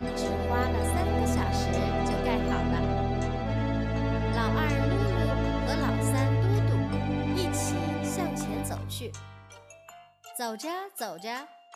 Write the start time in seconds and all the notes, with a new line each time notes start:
0.02 E1 E2 G3 B3 G4 E5
3.45 A1 A2 A3 C#4 A4 E5
6.90 G1 G2 B3 D4 B4 G5